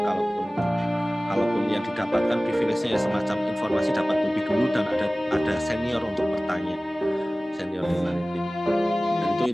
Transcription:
Already playing: F2 G#3 G#4 C5 D5 D#5
0.57 A#1 D4 F5
1.36 A#3 F4 D5
2.12 A#3 F4 C5 D5
2.53 A#4
2.91 C2 D#4 C5
3.70 G3 D#4 C5 D5
4.11 D#5
4.50 G3 D#4 D5
4.92 C5
5.32 D#2 G4
6.18 G3 G4 D#5
7.01 G3 G4 D#5
7.83 F2 F4 C5
8.66 G#3 F4 C5 D5

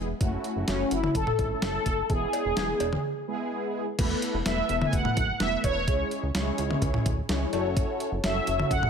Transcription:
Already playing: E1
0.21 F#1 A3 C#4 E4 F#4, kick, closed hi-hat
0.44 closed hi-hat
0.56 F#1
0.68 F#1 C#4, snare, closed hi-hat
0.91 F#1 E4, closed hi-hat
1.04 mid tom
1.15 F#1 A4, kick, closed hi-hat
1.27 mid tom
1.39 G#1 A3 C#4 E4 A4, kick, closed hi-hat
1.62 F#1 A4, snare, closed hi-hat
1.86 F#1, kick, closed hi-hat
2.10 E1 G#3 B3 E4 G#4, kick, closed hi-hat
2.33 closed hi-hat, cowbell
2.45 E1
2.57 E1, snare, closed hi-hat
2.80 E1, closed hi-hat, cowbell
2.93 mid tom
3.28 G#3 B3 E4 G#4
3.99 E1 A3 B3 E4 A4 B4, kick, closed hi-hat, crash
4.22 closed hi-hat
4.34 E1
4.46 E1 A3 B3 E4 A4 B4 E5, snare, closed hi-hat
4.69 E1, closed hi-hat
4.82 mid tom
4.86 G#5
4.93 E1 F#5, kick, closed hi-hat
5.05 mid tom
5.17 F#1, kick, closed hi-hat
5.40 E1 A3 B3 E4 A4 B4 E5, snare, closed hi-hat
5.64 E1 C#5, kick, closed hi-hat, cowbell
5.88 C#2 G#3 C#4 E4 G#4 C#5, kick, closed hi-hat
6.11 closed hi-hat
6.23 C#2
6.35 C#2 G#3 C#4 E4 G#4 C#5, snare, closed hi-hat
6.58 C#2, closed hi-hat
6.71 mid tom
6.82 C#2, kick, closed hi-hat
6.94 mid tom
7.06 D2, kick, closed hi-hat
7.29 C#2 G#3 C#4 E4 G#4 C#5, snare, closed hi-hat
7.53 F#1 C#4 E4 F#4 A4 C#5, closed hi-hat, cowbell
7.77 kick, closed hi-hat
8.00 closed hi-hat
8.12 F#1
8.24 F#1 C#4 E4 F#4 A4 C#5 E5, snare, closed hi-hat
8.47 F#1, closed hi-hat
8.60 mid tom
8.71 F#1 F#5, kick, closed hi-hat
8.83 mid tom

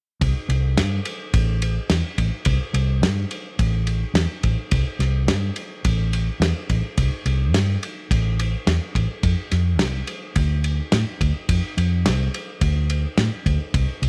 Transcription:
0.21 C2, kick, ride
0.49 C2, ride
0.77 G2, snare, ride
1.05 ride
1.34 A1, kick, ride
1.62 ride
1.90 E2, snare, ride
2.18 A1, kick, ride
2.45 C2, kick, ride
2.74 C2, ride
3.02 G2, snare, ride
3.31 ride
3.59 A1, kick, ride
3.87 ride
4.14 E2, snare, ride
4.43 A1, kick, ride
4.71 C2, kick, ride
4.99 C2, snare, ride
5.27 G2, snare, ride
5.56 ride
5.85 A1, kick, ride
6.13 ride
6.40 E2, snare, ride
6.69 A1, kick, ride
6.98 C2, kick, ride
7.26 C2, ride
7.53 G2, snare, ride
7.83 ride
8.11 A1, kick, ride
8.39 ride
8.67 E2, snare, ride
8.95 A1, kick, ride
9.23 F2, kick, ride
9.51 F2, snare, ride
9.79 C2, snare, ride
10.07 ride
10.36 D2, kick, ride
10.64 ride
10.92 A2, snare, ride
11.21 D2, kick, ride
11.49 F2, kick, ride
11.77 F2, ride
12.06 C2, snare, ride
12.34 ride
12.61 D2, kick, ride
12.90 ride
13.18 A2, snare, ride
13.46 D2, kick, ride
13.74 C2, kick, ride
14.02 C2, ride

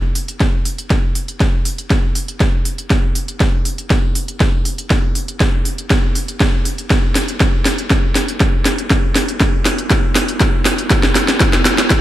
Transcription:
0.15 open hi-hat
0.28 closed hi-hat
0.40 kick, snare, closed hi-hat
0.65 open hi-hat
0.78 closed hi-hat
0.90 kick, snare, closed hi-hat
1.15 open hi-hat
1.28 closed hi-hat
1.40 kick, snare, closed hi-hat
1.65 open hi-hat
1.78 closed hi-hat
1.90 kick, snare, closed hi-hat
2.15 open hi-hat
2.28 closed hi-hat
2.40 kick, snare, closed hi-hat
2.65 open hi-hat
2.78 closed hi-hat
2.90 kick, snare, closed hi-hat
3.15 open hi-hat
3.28 closed hi-hat
3.40 kick, snare, closed hi-hat
3.65 open hi-hat
3.78 closed hi-hat
3.90 kick, snare, closed hi-hat
4.15 open hi-hat
4.28 closed hi-hat
4.40 kick, snare, closed hi-hat
4.65 open hi-hat
4.78 closed hi-hat
4.90 kick, snare, closed hi-hat
5.15 open hi-hat
5.28 closed hi-hat
5.40 kick, snare, closed hi-hat
5.65 open hi-hat
5.78 closed hi-hat
5.90 kick, snare, closed hi-hat
6.15 open hi-hat
6.28 closed hi-hat
6.40 kick, snare, closed hi-hat
6.65 open hi-hat
6.78 closed hi-hat
6.90 kick, snare, closed hi-hat
7.15 snare, open hi-hat
7.28 closed hi-hat
7.40 kick, snare, closed hi-hat
7.65 snare, open hi-hat
7.78 closed hi-hat
7.90 kick, snare, closed hi-hat
8.15 snare, open hi-hat
8.28 closed hi-hat
8.40 kick, snare, closed hi-hat
8.65 snare, open hi-hat
8.78 closed hi-hat
8.90 kick, snare, closed hi-hat
9.15 snare, open hi-hat
9.28 closed hi-hat
9.40 kick, snare, closed hi-hat
9.65 snare, open hi-hat
9.78 closed hi-hat
9.90 kick, snare, closed hi-hat
10.15 snare, open hi-hat
10.28 closed hi-hat
10.40 kick, snare, closed hi-hat
10.65 snare, open hi-hat
10.78 closed hi-hat
10.90 kick, snare, closed hi-hat
11.03 snare
11.15 snare, open hi-hat
11.28 snare, closed hi-hat
11.40 kick, snare, closed hi-hat
11.53 snare
11.65 snare, open hi-hat
11.78 snare, closed hi-hat
11.90 kick, snare, closed hi-hat

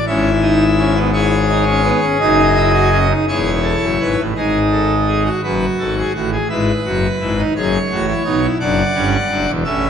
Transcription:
0.07 G#1 G#2 C#4 E4 E5
0.42 D#4
0.78 C#4
0.95 B3
1.13 E4 G#4 C#5
1.49 D#4
1.66 C#4
1.83 B3
2.02 C#4
2.20 F#1 F#2 D#4 D#5
2.56 E4
2.73 F#4
2.92 C#4
3.10 D#4
3.28 E1 E2 E4 G#4 C#5
3.63 A4
3.81 F#1 F#2
4.00 G#1 G#2 B4
4.18 A1 A2
4.35 G#1 G#2 D#4 G#4
4.72 A4
5.07 G#4
5.25 F#4
5.43 F#1 F#2 F#4 B4
5.79 G#1 G#2 A4
5.97 G#4
6.14 A1 A2 F#4
6.32 G#4
6.49 G#1 G#2 E4 B4
6.84 F#1 F#2 F#4
7.20 G#1 G#2 E4
7.38 D#4
7.56 F#1 F#2 G#4 C#5
7.91 A1 A2 F#4
8.08 E4
8.25 B1 B2 D#4
8.42 E4
8.60 F#1 F#2 D4 D5 F#5
8.94 G1 G2 C#4
9.30 F#1 F#2 D4
9.47 E1 E2
9.65 A1 A2 C#4 E5

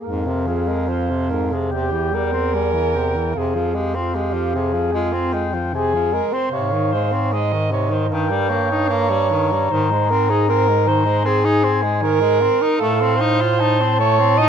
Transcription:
0.03 F2 G#2 A#4 F5
0.26 C3
0.46 F3 G#4
0.68 G#3 A#4
0.88 F3 C5
1.10 C3
1.30 G#2 A#4
1.52 C3 G#4
1.71 E2 C3 G4 G5
1.91 E3
2.12 G3 A#4
2.32 C4
2.53 G3 G#5
2.73 E3
2.95 C3 G5
3.15 E3
3.34 F2 C3 G#4 F5
3.55 F3
3.74 G#3 G4
3.95 C4 F4
4.14 G#3 G4
4.33 F3
4.54 C3 G#4
4.73 F3
4.92 G#3 F4 G#5
5.13 C4
5.33 G#3 G5
5.54 F3
5.73 C3 G#4 G#5
5.94 F3
6.13 G#3 A#4
6.32 C4 C5
6.51 G#2 C3 C#5 F5
6.72 D#3
6.92 G#3 C5
7.12 C4 C#5
7.33 G#3 D#5
7.52 D#3
7.71 C3 C#5
7.90 D#3 C5
8.08 G2 D#3 A#4
8.14 G5
8.30 G3
8.49 A#3 C#5
8.70 D#4
8.89 A#3 A#5
9.09 G3
9.30 D#3
9.52 G3
9.70 G#2 D#3 C5
9.91 G#3
10.10 C4 A#4
10.29 D#4 G#4
10.49 C4 A#4
10.68 G#3
10.87 D#3 C5
11.05 G#3
11.24 C4 G#4 G#5
11.44 D#4
11.63 C4
11.83 G#3
12.02 D#3 A#4
12.21 G#3
12.41 C4
12.61 D#4
12.79 A2 A3 A4 F5
13.01 C4
13.16 D#4 C5
13.41 F4
13.59 D#4 A5
13.80 C4
13.99 A3 C#5
14.19 C4
14.38 D#4 D#5

